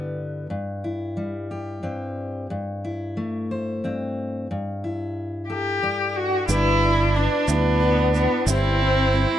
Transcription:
0.00 0.49 G2 medium
0.00 0.46 D3 soft
0.00 0.46 G3 soft
0.00 0.46 B3 soft
0.00 0.84 E4 soft
0.00 0.47 B4 soft
0.50 1.82 G2 medium
0.84 2.84 E4 soft
1.17 2.46 G3 soft
1.51 2.50 G4 soft
1.83 2.49 G2 soft
1.83 2.46 C4 soft
2.50 3.83 G2 medium
2.85 4.84 E4 soft
3.17 4.46 A3 soft
3.51 4.46 C5 soft
3.84 4.50 G2 soft
3.84 4.46 C4 soft
4.51 5.81 G2 medium
4.84 6.46 E4 soft
5.49 6.18 G4 medium
5.49 6.45 A4 soft
5.83 8.48 G2 soft
5.83 6.45 D4 soft
6.16 6.49 F#4 medium
6.48 7.27 G1 loud
6.48 8.44 G1 medium
6.48 8.44 G2 medium
6.48 6.82 G3 medium
6.48 7.11 G3 medium
6.48 8.49 D4 loud
6.48 7.11 D4 medium
6.48 6.82 D4 medium
6.48 7.11 E4 medium
6.48 7.17 E4 loud
6.48 6.82 E4 medium
6.48 7.11 B4 medium
6.48 6.80 B4 medium
6.48 7.11 D5 medium
6.48 shaker medium
6.82 7.15 D4 soft
6.82 7.16 E4 medium
6.82 7.15 B4 medium
7.15 7.48 G3 medium
7.15 7.51 D4 loud
7.15 7.48 D4 medium
7.15 7.47 E4 medium
7.15 7.46 B4 medium
7.48 8.26 D2 medium
7.48 8.10 G3 medium
7.48 7.79 G3 medium
7.48 8.14 B3 loud
7.48 8.10 D4 medium
7.48 7.81 D4 medium
7.48 8.10 E4 medium
7.48 7.82 E4 medium
7.48 7.81 B4 medium
7.48 8.10 B4 medium
7.48 8.10 E5 medium
7.48 shaker loud
7.80 8.14 G3 medium
7.80 8.15 D4 medium
7.80 8.15 E4 medium
7.80 8.13 B4 medium
8.14 8.46 B3 loud
8.14 8.47 D4 soft
8.14 8.48 E4 medium
8.14 8.47 B4 medium
8.14 shaker soft
8.47 9.25 G1 loud
8.47 9.38 G1 medium
8.47 9.38 G2 medium
8.47 8.80 G3 medium
8.47 9.09 G3 medium
8.47 9.09 C4 medium
8.47 8.81 C4 medium
8.47 9.38 C4 loud
8.47 9.38 E4 loud
8.47 9.09 E4 medium
8.47 8.80 E4 medium
8.47 9.09 C5 medium
8.47 8.79 C5 medium
8.47 9.10 E5 medium
8.47 shaker loud
8.80 9.12 C4 medium
8.80 9.14 E4 medium
8.80 9.13 C5 medium
9.13 9.38 G3 medium
9.13 9.38 C4 medium
9.13 9.38 E4 medium
9.13 9.38 C5 medium

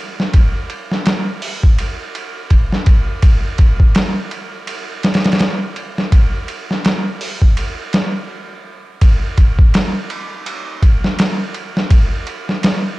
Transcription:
0.20 snare soft
0.34 kick loud
0.34 ride medium
0.70 ride medium
0.92 snare soft
1.06 snare loud
1.06 ride medium
1.42 open hi-hat medium
1.63 kick medium
1.78 ride medium
2.15 ride medium
2.50 kick medium
2.50 ride medium
2.72 snare soft
2.86 kick medium
2.86 ride medium
3.22 kick loud
3.22 ride medium
3.58 kick medium
3.58 ride medium
3.80 kick medium
3.95 snare loud
3.95 ride medium
4.31 ride medium
4.67 ride medium
5.03 snare medium
5.03 ride medium
5.14 snare medium
5.14 ride medium
5.24 snare medium
5.24 ride medium
5.32 snare medium
5.32 ride medium
5.39 snare loud
5.39 ride medium
5.76 ride medium
5.98 snare soft
6.12 kick loud
6.12 ride medium
6.48 ride medium
6.71 snare soft
6.85 snare loud
6.85 ride medium
7.21 open hi-hat medium
7.42 kick medium
7.57 ride medium
7.93 snare loud
7.93 ride medium
9.01 kick loud
9.01 ride medium
9.38 kick medium
9.38 ride medium
9.59 kick loud
9.74 snare loud
9.74 ride medium
10.10 ride medium
10.46 ride medium
10.82 kick medium
10.82 ride medium
11.04 snare soft
11.19 snare loud
11.19 ride medium
11.54 ride medium
11.77 snare medium
11.90 kick loud
11.90 ride medium
12.27 ride medium
12.49 snare soft
12.63 snare loud
12.63 ride medium

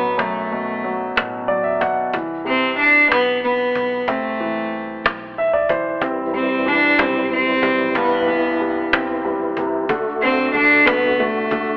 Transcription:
0.00 0.17 A1 medium
0.00 0.52 B2 soft
0.00 0.15 D3 medium
0.00 0.84 F#3 soft
0.00 0.22 B3 medium
0.18 1.12 B1 medium
0.18 2.09 F#2 medium
0.18 1.17 A3 medium
0.18 cajon bass medium
0.52 1.15 B2 soft
0.52 cajon slap soft
0.84 1.47 F#3 soft
0.84 cajon slap soft
1.16 1.77 A1 medium
1.16 1.79 B2 medium
1.16 cajon slap medium
1.48 2.11 F#3 medium
1.48 1.63 D5 medium
1.48 cajon slap soft
1.63 1.79 E5 medium
1.81 2.12 B1 medium
1.81 2.12 B2 medium
1.81 2.11 F#5 medium
1.81 cajon bass medium
2.13 3.07 C2 medium
2.13 4.04 E3 medium
2.13 cajon bass medium
2.45 3.71 C3 medium
2.45 2.77 C4 medium
2.45 cajon slap soft
2.78 3.09 D4 loud
2.78 cajon slap soft
3.11 3.71 B1 medium
3.11 3.41 B3 medium
3.11 cajon slap medium
3.44 4.09 B3 medium
3.44 cajon slap soft
3.75 4.06 B1 medium
3.75 cajon bass medium
4.07 5.01 C2 medium
4.07 5.04 A3 medium
4.07 5.98 C4 medium
4.07 cajon bass medium
4.40 5.66 E3 medium
4.40 cajon slap soft
4.73 cajon slap soft
5.04 5.65 B1 medium
5.04 cajon slap loud
5.37 5.53 E5 medium
5.37 cajon slap soft
5.53 5.68 D5 medium
5.69 6.00 B1 medium
5.69 6.01 E3 medium
5.69 6.00 C5 medium
5.69 cajon bass medium
6.01 6.95 C2 medium
6.01 9.86 E3 medium
6.01 7.94 G3 medium
6.01 7.91 C4 medium
6.01 9.86 E4 medium
6.01 cajon bass loud
6.33 6.97 G3 soft
6.33 6.70 C4 medium
6.33 cajon slap soft
6.66 7.92 E3 soft
6.66 7.02 D4 medium
6.66 cajon slap soft
6.99 7.59 B1 medium
6.99 7.61 G3 medium
6.99 7.32 C4 medium
6.99 cajon slap medium
7.31 7.97 C4 medium
7.31 cajon slap soft
7.63 7.93 B1 medium
7.63 8.59 G3 medium
7.63 cajon bass medium
7.95 8.88 C2 medium
7.95 9.86 G2 medium
7.95 8.92 B3 medium
7.95 cajon bass loud
8.28 9.53 E3 soft
8.28 cajon slap soft
8.60 9.23 G3 soft
8.60 cajon slap soft
8.93 9.53 B1 medium
8.93 9.87 C4 medium
8.93 cajon slap loud
9.25 9.87 G3 medium
9.25 cajon slap soft
9.57 9.87 C2 medium
9.57 9.89 C3 medium
9.57 cajon bass medium
9.89 10.82 D2 loud
9.89 11.77 D3 medium
9.89 10.22 D3 medium
9.89 11.77 A3 medium
9.89 11.77 F#4 medium
9.89 cajon bass loud
10.22 10.53 D3 medium
10.22 10.52 C4 medium
10.54 10.84 D3 soft
10.54 10.87 D4 loud
10.54 cajon slap soft
10.86 11.47 C2 medium
10.86 11.18 D3 medium
10.86 11.21 B3 loud
10.86 cajon slap loud
11.19 11.51 D3 medium
11.19 11.77 A3 medium
11.19 cajon slap soft
11.51 11.77 C2 medium
11.51 11.77 D3 medium
11.51 cajon bass medium

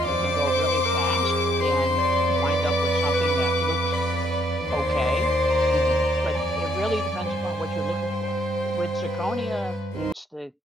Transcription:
0.05 4.67 F2 medium
0.05 1.61 C5 medium
0.05 0.48 D5 medium
0.05 1.62 D6 loud
0.47 0.87 C5 medium
0.85 1.25 A#4 medium
1.23 1.62 G#4 medium
1.60 1.99 C5 medium
1.60 2.37 C5 medium
1.60 2.34 C6 medium
1.98 3.16 D5 medium
2.34 3.94 B4 medium
2.34 3.95 D6 medium
3.14 3.94 B4 medium
3.92 4.72 B4 medium
3.92 4.30 D5 medium
3.92 4.32 B5 medium
4.31 7.26 D5 medium
4.68 6.38 D#2 medium
4.68 6.38 C5 medium
4.68 5.52 C6 medium
5.51 6.36 A#5 medium
6.35 7.24 F2 soft
6.35 7.24 D5 soft
6.35 7.23 G#5 medium
7.23 9.71 G2 soft
7.23 9.52 C5 soft
7.23 8.13 C5 soft
7.23 8.15 G#5 medium
8.14 9.04 C5 soft
8.14 9.52 G5 soft
9.07 9.74 B4 soft
9.96 10.12 C2 medium
9.96 10.12 D#3 medium
9.96 10.12 C5 medium
9.96 10.12 C6 medium

